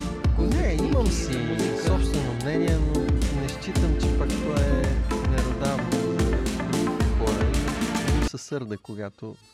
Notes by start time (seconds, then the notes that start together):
Already playing: F3 A#3 D4 F4 A4 D5
0.24 kick
0.38 A#3 D4 F4 A4
0.51 A3 C#4 E4 G4 C#5, kick, snare, closed hi-hat
0.78 C#4 E4 G4 A4, closed hi-hat
0.92 kick
1.06 snare, closed hi-hat
1.33 closed hi-hat
1.59 C#4 E4 G4 A4, snare, closed hi-hat
1.86 C#4 E4 G4 A4, kick, closed hi-hat
2.14 snare, closed hi-hat
2.41 closed hi-hat
2.54 C#4 E4 G4 A4
2.68 F3 C4 D4 C5, kick, snare, closed hi-hat
2.94 C4 D4 F4 A4, closed hi-hat
3.09 kick
3.22 snare, closed hi-hat
3.49 closed hi-hat
3.75 C4 D4 F4 A4, kick, snare, closed hi-hat
4.03 C4 D4 F4 A4, kick, snare, closed hi-hat
4.30 snare, closed hi-hat
4.57 kick, snare, closed hi-hat
4.70 C4 D4 F4 C5
4.84 D4 E5, kick, snare, closed hi-hat, riser
5.11 C4 E4 F4 A4, snare, closed hi-hat
5.24 muted clean electric guitar stroke, kick
5.38 F4, snare, closed hi-hat
5.52 muted clean electric guitar stroke
5.65 snare, closed hi-hat
5.79 D4
5.92 C4 E4 F4 A4, muted clean electric guitar stroke, snare, closed hi-hat
6.19 C4 E4 F4 G4, kick, snare, closed hi-hat
6.33 D4
6.46 snare, closed hi-hat
6.60 D4
6.73 A#3 D4 F4 A4 D5, muted clean electric guitar stroke, snare, open hi-hat
6.87 C4
7.00 A#3, kick, snare, closed hi-hat
7.27 A#3 D4 F4 A4, muted clean electric guitar stroke, snare, closed hi-hat
7.41 A3, kick
7.54 snare, closed hi-hat
7.68 C4, snare
7.81 muted clean electric guitar stroke, snare, closed hi-hat
7.95 D4, snare
8.08 A#3 D4 F4 A4, muted clean electric guitar stroke, kick, snare, closed hi-hat
8.22 D4, snare